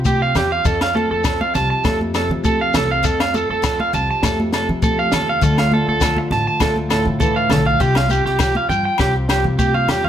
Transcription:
Already playing: upright bass C3, steel-string acoustic guitar F3 C4
0.05 steel-string acoustic guitar F4, clean electric guitar G4, kick, high conga, shekere
0.22 clean electric guitar F5
0.35 upright bass E2, steel-string acoustic guitar F4, clean electric guitar G4, snare, low conga, low agogo, shekere
0.52 clean electric guitar F5
0.65 steel-string acoustic guitar F2 A4, upright bass F2, clean electric guitar A4, kick, shekere
0.81 clean electric guitar F5, snare, low agogo
0.95 steel-string acoustic guitar C4, clean electric guitar A4, high conga
1.11 upright bass F2, clean electric guitar A4
1.24 steel-string acoustic guitar F3, clean electric guitar A4, kick, snare, low agogo, shekere
1.41 clean electric guitar F5, high conga
1.55 upright bass C2, steel-string acoustic guitar G4, clean electric guitar A5, snare, low conga, shekere
1.70 clean electric guitar A5
1.84 upright bass F2, steel-string acoustic guitar A3, clean electric guitar A4, kick, snare, high conga, low agogo, shekere
2.01 high conga
2.14 steel-string acoustic guitar C3, clean electric guitar A4, snare, low agogo, shekere
2.29 upright bass F3, low conga
2.44 steel-string acoustic guitar C4, clean electric guitar A4, kick, high conga, shekere
2.61 clean electric guitar F5
2.74 upright bass C2, steel-string acoustic guitar A4, clean electric guitar A4, snare, low conga, low agogo, shekere
2.91 clean electric guitar F5
3.03 steel-string acoustic guitar F2 A4, upright bass F2, clean electric guitar A4, kick, shekere
3.20 clean electric guitar F5, snare, low agogo
3.34 steel-string acoustic guitar C4, clean electric guitar A4, high conga, shekere
3.50 upright bass F2, clean electric guitar A4
3.62 steel-string acoustic guitar F3, clean electric guitar A4, kick, snare, low agogo, shekere
3.80 clean electric guitar F5, high conga
3.93 upright bass C2, steel-string acoustic guitar G4, clean electric guitar A5, low conga, shekere
4.11 clean electric guitar A5
4.23 upright bass F2, steel-string acoustic guitar A3, clean electric guitar A4, kick, snare, high conga, low agogo, shekere
4.40 high conga
4.52 steel-string acoustic guitar C3, clean electric guitar A4, snare, low agogo, shekere
4.69 upright bass F3, low conga
4.82 steel-string acoustic guitar C4, clean electric guitar A4, kick, high conga, shekere
4.99 clean electric guitar F5
5.12 upright bass D#2, steel-string acoustic guitar A4, clean electric guitar A4, snare, low conga, low agogo, shekere
5.29 clean electric guitar F5
5.41 upright bass D2, steel-string acoustic guitar D3 F3 A3 D4 F4, clean electric guitar A4, kick, shekere
5.58 clean electric guitar F5, snare, low agogo
5.72 steel-string acoustic guitar D4, clean electric guitar A4, high conga
5.88 upright bass D2, clean electric guitar A4
6.01 steel-string acoustic guitar F3, clean electric guitar A4, kick, snare, low agogo, shekere
6.17 muted clean electric guitar stroke, high conga
6.31 upright bass A1, steel-string acoustic guitar F4, clean electric guitar A5, snare, low conga
6.47 clean electric guitar A5
6.60 upright bass D2, steel-string acoustic guitar A3, clean electric guitar A4, kick, snare, high conga, low agogo, shekere
6.76 high conga
6.90 steel-string acoustic guitar A2, clean electric guitar A4, snare, low agogo, shekere
7.05 upright bass D3, low conga
7.20 steel-string acoustic guitar E3, clean electric guitar A4, kick, high conga, shekere
7.36 clean electric guitar F5
7.50 upright bass B1, steel-string acoustic guitar D3, clean electric guitar A4, snare, low conga, low agogo, shekere
7.66 clean electric guitar F5
7.80 upright bass C2, steel-string acoustic guitar C3 F4, clean electric guitar G4, kick, shekere
7.95 clean electric guitar F5, snare, low agogo
8.09 steel-string acoustic guitar F4, clean electric guitar G4, high conga, shekere
8.25 upright bass C2, clean electric guitar G4, snare
8.39 steel-string acoustic guitar F3, clean electric guitar G4, kick, snare, low agogo, shekere
8.55 clean electric guitar F5, high conga
8.69 upright bass G2, steel-string acoustic guitar F4, clean electric guitar G5, low conga, shekere
8.85 clean electric guitar G5
8.98 upright bass C2, steel-string acoustic guitar C4, clean electric guitar G4, kick, snare, high conga, low agogo, shekere
9.29 steel-string acoustic guitar G2, clean electric guitar G4, snare, low agogo, shekere
9.44 upright bass C3, low conga
9.59 steel-string acoustic guitar F4, clean electric guitar G4, kick, high conga, shekere
9.74 clean electric guitar F5, high conga
9.88 upright bass E2, steel-string acoustic guitar F4, clean electric guitar G4, snare, low conga, low agogo, shekere
10.04 clean electric guitar F5, low conga

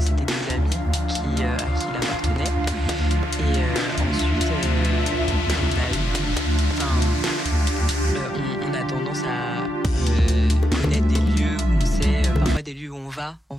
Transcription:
Already playing: wobble bass D2, ambient pad D4 F4 F5, riser
0.06 closed hi-hat
0.28 snare, closed hi-hat
0.41 snare
0.50 wobble bass D2, closed hi-hat
0.72 closed hi-hat
0.94 open hi-hat
1.15 closed hi-hat
1.37 closed hi-hat
1.59 closed hi-hat
1.81 closed hi-hat
2.02 snare, closed hi-hat
2.24 wobble bass D2, closed hi-hat
2.36 kick
2.46 closed hi-hat
2.67 kick, open hi-hat
2.89 wobble bass D2, ambient pad E5, kick, closed hi-hat
3.11 closed hi-hat
3.23 kick
3.33 closed hi-hat
3.54 closed hi-hat
3.76 snare, closed hi-hat
3.88 snare
3.98 wobble bass D2, closed hi-hat
4.19 closed hi-hat
4.41 wobble bass D2, open hi-hat
4.63 closed hi-hat
4.85 closed hi-hat
5.06 closed hi-hat
5.28 wobble bass D2, closed hi-hat
5.50 snare, closed hi-hat
5.71 closed hi-hat
5.84 kick
5.93 wobble bass F1, closed hi-hat
6.15 kick, open hi-hat
6.36 wobble bass D2, ambient pad G4, kick, closed hi-hat
6.59 closed hi-hat
6.71 kick
6.80 closed hi-hat
7.02 closed hi-hat
7.24 snare, closed hi-hat
7.36 snare
7.45 wobble bass D2, closed hi-hat
7.67 closed hi-hat
7.89 open hi-hat
9.84 wobble bass D2, ambient pad D4 F4 E5, kick, closed hi-hat, crash
10.07 closed hi-hat
10.19 kick
10.28 closed hi-hat
10.50 open hi-hat
10.63 high bongo
10.72 wobble bass D2, snare, closed hi-hat
10.84 high bongo, low conga
10.93 closed hi-hat, high conga
11.15 closed hi-hat, high bongo
11.27 high conga
11.37 closed hi-hat, high conga
11.59 closed hi-hat
11.81 closed hi-hat
11.92 high conga
12.02 wobble bass C2, closed hi-hat
12.24 open hi-hat
12.36 high bongo, low conga
12.46 snare, closed hi-hat

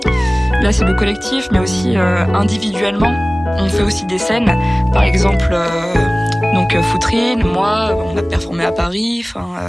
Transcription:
Already playing: pedal steel guitar C#6
0.04 upright bass B1, ukulele D4 F#4 A4 B4, pedal steel guitar A5
0.50 ukulele D4 F#4 B4, pedal steel guitar G#5
0.78 ukulele D4 F#4 A4 B4
0.82 pedal steel guitar F#5
1.24 ukulele D4 F#4 B4
1.53 upright bass F#2, ukulele D4 F#4 A4 B4
2.01 ukulele D4 F#4 B4
2.06 pedal steel guitar E5
2.27 ukulele D4 F#4 A4 B4
2.74 ukulele D4 F#4 B4
3.00 upright bass E2, ukulele D4 E4 G#4 B4
3.04 pedal steel guitar G#5
3.45 ukulele D4 E4 B4
3.72 ukulele D4 E4 G#4 B4
4.20 ukulele D4 E4 B4
4.46 upright bass B1, ukulele D4 E4 B4, pedal steel guitar A5
4.92 ukulele D4 E4 B4, pedal steel guitar F#5
5.18 ukulele D4 E4 G#4 B4
5.23 pedal steel guitar E5
5.66 ukulele D4 E4 B4
5.94 upright bass A1, ukulele C#4 E4 G#4 A4, pedal steel guitar G#5
6.41 ukulele C#4 E4 A4, pedal steel guitar G#5
6.70 ukulele C#4 E4 A4, pedal steel guitar A5
7.16 ukulele C#4 E4 A4
7.42 upright bass E2, ukulele C#4 E4 A4
7.88 ukulele C#4 E4 A4
8.14 ukulele C#4 E4 G#4 A4
8.62 ukulele C#4 E4 A4

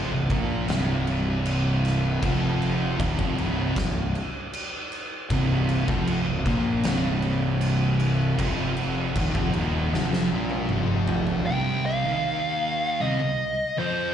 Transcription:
Already playing: distorted electric guitar F2 F3
0.11 fingered electric bass C1, distorted electric guitar C2
0.30 fingered electric bass A#1, distorted electric guitar A#2 A#3, kick, crash
0.68 fingered electric bass C1, distorted electric guitar C2 C3, snare, crash
1.07 crash
1.46 crash
1.85 snare, crash
2.22 fingered electric bass F1, distorted electric guitar F2 F3, kick, crash
2.62 crash
2.98 fingered electric bass D#1, distorted electric guitar D#2 D#3, kick, crash
3.17 fingered electric bass F1, distorted electric guitar F2 F3, kick
3.37 fingered electric bass C1, distorted electric guitar C2 C3, crash
3.76 fingered electric bass C1, distorted electric guitar C2, kick, snare, crash
4.15 crash
4.53 crash
4.92 crash
5.30 fingered electric bass C1, distorted electric guitar C2 C3, kick, crash
5.69 crash
5.88 fingered electric bass F1, distorted electric guitar F2 F3, kick
6.07 crash
6.26 fingered electric bass C1, distorted electric guitar C2
6.46 fingered electric bass A#1, distorted electric guitar A#2 A#3, kick, crash
6.83 fingered electric bass C1, distorted electric guitar C2 C3, snare, crash
7.22 crash
7.61 crash
8.00 crash
8.39 fingered electric bass F1, distorted electric guitar F2 F3, kick, crash
8.77 crash
9.15 fingered electric bass D#1, distorted electric guitar D#2 D#3, kick, crash
9.35 fingered electric bass F1, distorted electric guitar F2 F3, kick
9.54 fingered electric bass D#1, distorted electric guitar D#2 D#3, crash
9.93 fingered electric bass F1, distorted electric guitar F2 F3, snare
10.13 snare
10.32 fingered electric bass A#1, distorted electric guitar A#2 A#3
10.50 high tom
10.69 fingered electric bass F1, distorted electric guitar F2 F3, mid tom
11.07 floor tom
11.27 floor tom
11.46 distorted electric guitar C2 C3, lead electric guitar G5
11.86 lead electric guitar F5
12.04 distorted electric guitar D#2 D#3
13.01 distorted electric guitar C2 C3, lead electric guitar D#5
13.20 distorted electric guitar C2
13.77 distorted electric guitar F2 F3, lead electric guitar C5

